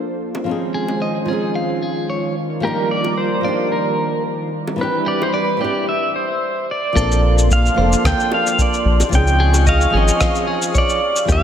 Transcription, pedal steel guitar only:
2.65 A#4
2.91 D5
3.18 C5
3.72 A#4
4.81 B4
5.08 D5
5.23 C5
5.36 B4
5.61 D5
5.89 E5
6.16 C5
6.71 D5
7.53 F5
8.07 G5
8.34 F5
8.62 D5
9.15 G5
9.69 F5
9.97 D#5
10.78 D5
11.32 F5

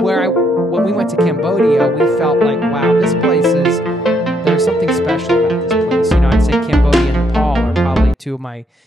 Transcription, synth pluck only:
Already playing: F3 A3 A#3
0.16 D4
0.36 F4
0.57 F3
0.77 A3
0.98 A#3
1.18 F3
1.59 A#3
1.80 D4
2.00 F4
2.21 F3
2.41 A3
2.62 A#3
2.82 F3
3.03 A3
3.23 C4
3.44 E4
3.65 F4
3.86 F3
4.06 A3
4.26 C4
4.47 F3
4.88 C4
5.09 E4
5.29 F4
5.50 F3
5.71 A3
5.91 C4
6.12 F3
6.32 A3
6.52 A#3
6.73 D4
6.94 F4
7.14 F3
7.34 A3
7.55 A#3
7.76 F3
7.96 A3

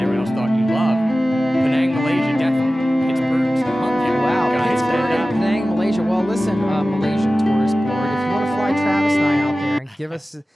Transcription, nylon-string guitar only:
Already playing: D2 A2 D3 A3 F4
0.05 D4
0.26 C3
0.47 A3
0.68 E4
0.89 E3
1.10 C4
1.31 C3
1.54 E4
1.74 C4
1.93 C3
2.16 A3
2.38 E4
2.58 E3
2.80 C4
3.01 C3
3.21 E4
3.45 C4
3.65 D2 D3 A3 D4 F4
3.88 A3
4.07 F4
4.29 D3
4.50 D4
4.70 A2
4.92 F4
5.12 D4
5.35 D2
5.57 A3
5.77 F4
5.97 D3
6.19 D4
6.38 A2
6.60 E2
6.81 F2
7.01 G2 D3 B3 D4 G4
7.23 B3
7.46 G4
7.66 D3
7.87 D4
8.08 D3
8.30 G4
8.51 D4
8.71 G2
8.93 B3
9.14 G4
9.35 D3
9.59 D4

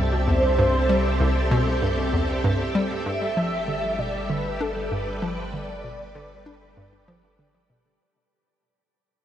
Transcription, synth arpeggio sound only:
Already playing: G2
0.28 E2
0.59 G2
0.89 G3
1.20 C2
1.51 B2
1.82 G2
2.13 E2
2.44 G2
2.75 G3
3.06 G2
3.37 F3
3.68 D3
3.99 B2
4.30 D3
4.61 D4
4.92 G2
5.22 F3
5.53 D3
5.84 B2
6.15 D3
6.46 D4
6.77 G2
7.08 F3
7.39 D3
7.70 B2

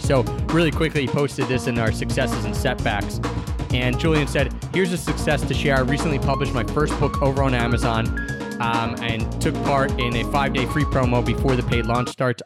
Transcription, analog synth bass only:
0.04 A#1
1.87 A#1
2.78 F1
3.13 A#1
3.70 A#1
4.97 A#1
5.08 A#1
5.31 A#1
5.54 A#1
6.45 F1
6.79 A#1
7.37 A#1
9.20 A#1
10.12 F1
10.46 A#1
11.03 A#1

